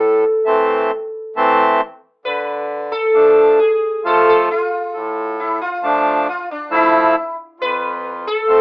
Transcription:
Already playing: A2 A4
0.45 E3 A3 C4
1.36 E3 A3 C4
2.25 D3 B4
2.92 A4
3.14 F3 A3 D4
3.59 G#4
4.04 F3 A3 F4 A4
4.29 A4
4.51 F4
4.94 A2
5.40 E4
5.61 F4
5.83 F3 A3 D4
6.29 F4
6.51 D4
6.70 F3 A3 E4
7.60 F2 B4
8.27 A4
8.47 F3 A3 C4

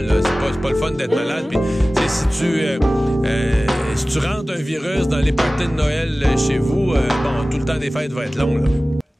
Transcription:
Already playing: F3 A3 D#4 G4
0.07 F1 F3 A3 D#4 A4, kick, closed hi-hat
0.12 F4
0.25 snare, clap, closed hi-hat
0.52 closed hi-hat
0.67 A4, closed hi-hat
0.93 closed hi-hat
1.12 A#4, closed hi-hat
1.38 closed hi-hat
1.52 A1 F3 A3 D#4 G4 C5, closed hi-hat
1.80 kick, closed hi-hat
1.95 snare, clap, closed hi-hat
2.22 kick, closed hi-hat
2.39 F3 A3 D#4 G4, closed hi-hat
2.70 closed hi-hat
2.80 A#1 D3 A#3 C4 G4, kick, closed hi-hat
3.11 closed hi-hat
3.26 closed hi-hat
3.50 C2, kick, closed hi-hat
3.68 snare, clap, closed hi-hat
3.96 closed hi-hat
4.11 closed hi-hat
4.37 closed hi-hat
4.55 closed hi-hat
4.81 closed hi-hat
4.94 C2 D3 A#3 C4 A4, closed hi-hat
5.23 kick, closed hi-hat
5.37 A#1, snare, clap, closed hi-hat
5.65 closed hi-hat
5.82 A1, kick, closed hi-hat
6.13 closed hi-hat
6.24 A#1 D3 A#3 C4, kick, closed hi-hat
6.28 G4
6.53 closed hi-hat
6.68 closed hi-hat
6.92 D3 A#3, kick, closed hi-hat
6.96 A#1 C4 G4
7.10 snare, clap, closed hi-hat
7.37 closed hi-hat
7.53 closed hi-hat
7.79 closed hi-hat
7.98 closed hi-hat
8.24 snare, closed hi-hat
8.38 D2 D3 A#3 C4 A#4, closed hi-hat
8.66 kick, closed hi-hat

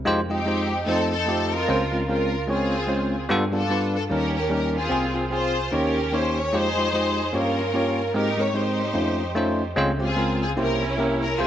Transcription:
0.05 F2 G#3 D#4 F4 G4 C5
0.29 G#3 C4 D#4 F4 G4 D#5
0.46 G#3 D#4 F4 G4 C5
0.86 F2 A3 C4 D#4 F4 A4 C5
1.11 C4 D#4 A4
1.26 A3 C4 D#4 F4 G4
1.52 F4 A#4
1.68 C#2 C#3 G#3 C4 C#4 F4 C5
1.91 G#3 C4 C#4 F4 A#4
2.08 G#3 C4 C#4 F4 A#4
2.48 G#3 C4 C#4 F4 G#4 C#5
2.88 G#3 C4 C#4 F4 C5
3.29 G2 G3 B3 D4 F4 A4
3.52 G3 B3 D4 F4 A4
3.56 A4
3.69 G3 B3 D4 F4 B4
3.96 A4
4.10 D#2 D#3 G3 A#3 C#4 D#4 G4 A#4
4.36 A#4
4.50 G3 A#3 C#4 D#4 A#4
4.75 C4 F4 G#4
4.89 C2 C3 C4 F4 G#4
5.14 C4 F4 G#4
5.31 C4 F4 G#4 C5
5.72 D#2 D#3 A#3 C#4 D#4 G4 A#4 C#5
6.12 A#3 C#4 D#4 G4 C5 C#5
6.38 C#5
6.53 F2 G#3 D#4 F4 G4 G#4 C5
6.76 G#3 D#4 F4 G4 C5
6.93 G#3 D#4 F4 G4 D#5
7.33 G2 A#3 C#4 F4 G4 A#4 C#5
7.73 A#3 C#4 F4 G4 C#5
8.14 G#2 G#3 C4 D#4 G4 A#4
8.37 G#3 C4 D#4 G4 A#4 C#5
8.54 G#3 C4 D#4 G4 C5
8.94 F2 A3 C#4 D#4 F4 C5
9.35 A3 C#4 D#4 F4 C5
9.76 C#2 C#3 G#3 C4 C#4 F4 C5
9.99 G#3 C4 C#4 F4 G4
10.04 G#4
10.16 G#3 C4 C#4 F4 A#4
10.43 G#4
10.57 C2 C3 A#3 C#4 E4 G4 A#4 C5
10.98 A#3 C#4 E4 G4 A#4
11.23 A#4
11.38 C2 C3 C4 F4 G#4 C5

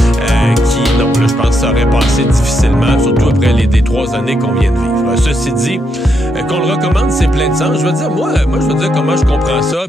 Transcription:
Already playing: C#3 A#3 C#4
0.00 A#2
0.14 closed hi-hat
0.28 A#1, closed hi-hat
0.42 A#2
0.56 A#1 A#3 C#4 F4 A#4, closed hi-hat
0.71 closed hi-hat
0.85 A#1, snare, closed hi-hat
1.15 A#2, closed hi-hat
1.29 closed hi-hat
1.43 A#1 G#3 A#3 C#4 F4 A#4, kick
1.72 A#1
1.87 A#1
2.01 A#1, snare
2.30 A#2, kick
2.59 A#1, kick, high tom
2.73 A#2, high tom
2.87 A#1 A#3 C#4 F4 A#4, mid tom
3.16 A#1, mid tom
3.31 mid tom
3.45 A#2, floor tom
3.60 floor tom
3.74 C3 A#3 F4, kick
4.61 kick
5.18 kick
6.05 D#3 C#4 F#4, kick
6.92 kick
7.20 kick
8.36 C4 G#4, kick
9.22 kick

